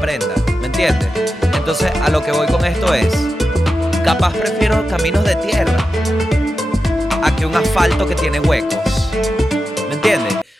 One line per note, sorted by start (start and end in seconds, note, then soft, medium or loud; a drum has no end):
0.10 shaker soft
0.21 0.46 B4 medium
0.21 open hi-hat medium
0.21 shaker medium
0.36 0.80 A1 loud
0.36 shaker soft
0.47 0.73 F4 loud
0.47 kick loud
0.47 shaker soft
0.63 shaker soft
0.74 0.82 E4 loud
0.74 open hi-hat medium
0.74 shaker medium
0.89 0.96 D2 medium
0.89 0.96 B3 loud
0.89 shaker soft
1.01 kick loud
1.01 shaker soft
1.15 1.26 A3 medium
1.15 shaker soft
1.27 open hi-hat medium
1.27 shaker medium
1.42 1.50 F2 loud
1.42 1.53 B3 medium
1.42 shaker soft
1.53 1.67 D5 loud
1.53 kick loud
1.53 clap medium
1.53 shaker soft
1.68 1.79 D5 medium
1.68 shaker soft
1.80 1.97 D1 medium
1.80 1.94 A4 loud
1.80 open hi-hat medium
1.80 shaker medium
1.95 2.03 A1 medium
1.95 2.06 F4 loud
1.95 shaker soft
2.06 2.16 E2 loud
2.06 2.32 E4 loud
2.06 kick loud
2.06 shaker soft
2.23 shaker soft
2.33 2.42 E4 loud
2.33 open hi-hat medium
2.33 shaker medium
2.48 2.93 B1 loud
2.48 2.55 B3 medium
2.48 shaker soft
2.60 kick loud
2.60 shaker soft
2.75 3.00 A3 medium
2.75 shaker soft
2.87 clap medium
2.87 open hi-hat medium
2.87 shaker medium
3.02 3.09 E2 loud
3.02 3.13 A4 medium
3.02 shaker soft
3.13 3.27 D4 loud
3.13 kick loud
3.13 shaker soft
3.29 shaker soft
3.40 3.49 B1 medium
3.40 3.65 B4 medium
3.40 open hi-hat medium
3.40 shaker medium
3.55 4.12 E2 medium
3.55 shaker soft
3.66 3.92 E4 medium
3.66 kick loud
3.66 clap medium
3.66 shaker soft
3.82 shaker soft
3.93 4.01 E4 loud
3.93 open hi-hat medium
3.93 shaker medium
4.08 4.14 B3 loud
4.08 shaker soft
4.19 4.29 E2 loud
4.19 kick loud
4.19 shaker soft
4.34 4.59 A3 medium
4.34 shaker soft
4.46 open hi-hat medium
4.46 shaker medium
4.61 5.05 B1 loud
4.61 4.72 A4 medium
4.61 shaker soft
4.72 4.86 D4 loud
4.72 kick loud
4.72 shaker soft
4.88 shaker soft
4.99 5.24 B4 medium
4.99 open hi-hat medium
4.99 shaker medium
5.14 5.21 E2 loud
5.14 shaker soft
5.25 5.51 E4 loud
5.25 kick loud
5.25 shaker soft
5.41 shaker soft
5.52 5.61 B1 medium
5.52 5.61 E4 loud
5.52 open hi-hat medium
5.52 shaker medium
5.67 6.25 E2 medium
5.67 5.74 B3 loud
5.67 shaker soft
5.78 kick loud
5.78 clap medium
5.78 shaker soft
5.94 6.19 A3 medium
5.94 shaker soft
6.05 open hi-hat medium
6.05 shaker medium
6.20 6.31 A4 medium
6.20 shaker soft
6.31 6.41 C2 medium
6.31 6.46 D4 loud
6.31 kick loud
6.31 shaker soft
6.47 shaker soft
6.58 6.84 C5 medium
6.58 open hi-hat loud
6.58 shaker medium
6.73 7.17 G1 medium
6.73 shaker soft
6.85 7.10 E4 loud
6.85 kick loud
6.85 shaker soft
7.00 shaker soft
7.11 7.20 E4 loud
7.11 clap medium
7.11 open hi-hat loud
7.11 shaker medium
7.26 7.33 C2 loud
7.26 7.33 C4 loud
7.26 shaker soft
7.38 kick loud
7.38 shaker soft
7.53 7.78 A3 medium
7.53 shaker soft
7.65 7.74 G1 medium
7.65 open hi-hat medium
7.65 shaker medium
7.80 8.37 C2 medium
7.80 7.91 A4 medium
7.80 shaker soft
7.91 8.06 D4 loud
7.91 kick loud
7.91 clap medium
7.91 shaker soft
8.07 shaker soft
8.17 8.43 C5 medium
8.17 open hi-hat loud
8.17 shaker medium
8.33 shaker soft
8.44 8.53 C2 loud
8.44 8.70 E4 loud
8.44 kick loud
8.44 shaker soft
8.60 shaker soft
8.70 8.80 E4 loud
8.70 open hi-hat loud
8.70 shaker medium
8.86 9.30 G1 loud
8.86 8.92 C4 loud
8.86 shaker soft
8.97 kick loud
8.97 shaker soft
9.12 9.37 A3 medium
9.12 shaker soft
9.24 open hi-hat medium
9.24 shaker medium
9.39 9.46 C2 medium
9.39 9.50 A4 medium
9.39 shaker soft
9.51 9.65 D4 loud
9.51 shaker soft
9.66 shaker soft
9.77 10.02 C5 medium
9.77 open hi-hat medium
9.77 shaker medium
9.92 shaker soft
10.04 10.29 E4 loud
10.04 clap medium
10.04 shaker soft
10.19 shaker soft
10.30 10.39 E4 loud
10.30 open hi-hat loud
10.30 shaker medium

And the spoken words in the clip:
prenda. ¿Me entiendes? Entonces, a lo que voy con esto es. Capaz prefiero caminos de tierra a que un asfalto que tiene huecos. ¿Me entiendes?